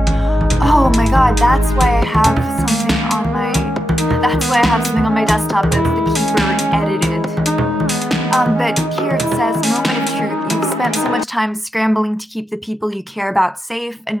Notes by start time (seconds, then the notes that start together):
Already playing: G#1 G#3 C#4 G#4 D#5
0.07 closed hi-hat, high conga
0.28 D#4
0.41 high conga
0.50 closed hi-hat, low conga
0.62 low conga
0.72 E4
0.85 high conga
0.94 closed hi-hat
1.06 closed hi-hat
1.15 D#4, swell, high conga
1.37 closed hi-hat
1.50 high conga
1.59 D#4
1.81 closed hi-hat, high conga
2.02 G#3 A#4 D#5, kick
2.14 high conga
2.24 C#4, closed hi-hat, low conga
2.36 low conga
2.58 high conga
2.68 A#3, open hi-hat
2.80 closed hi-hat
2.89 snare, high conga
3.11 closed hi-hat
3.24 high conga
3.33 B3
3.54 C#4, closed hi-hat, high conga
3.76 kick
3.89 high conga
3.98 D#4, closed hi-hat
4.10 low conga
4.33 high conga
4.41 B3, open hi-hat
4.54 closed hi-hat
4.63 snare, high conga
4.85 closed hi-hat
4.96 high conga
5.06 C#4
5.28 D#4, closed hi-hat, high conga
5.50 C#5, kick
5.63 high conga
5.72 E4, closed hi-hat, low conga
5.85 low conga
6.06 high conga
6.15 C#4, open hi-hat
6.28 closed hi-hat
6.37 snare, high conga
6.59 closed hi-hat
6.72 high conga
6.81 D#4
7.02 E4, closed hi-hat, high conga
7.24 kick
7.37 high conga
7.46 D#4, closed hi-hat
7.58 low conga
7.80 high conga
7.89 B3, open hi-hat
8.02 closed hi-hat
8.11 snare, high conga
8.33 closed hi-hat
8.46 high conga
8.55 C#4
8.76 D#4, closed hi-hat, high conga
8.98 C#4 A#4, kick, cross-stick, riser
9.10 high conga
9.20 E4, closed hi-hat, low conga
9.32 low conga
9.55 high conga
9.63 C#4, open hi-hat
9.76 closed hi-hat
9.85 snare, high conga
10.07 closed hi-hat
10.19 high conga
10.28 D#4
10.50 E4, closed hi-hat, high conga
10.62 cross-stick
10.72 kick
10.85 high conga
10.93 D#4, closed hi-hat
11.06 low conga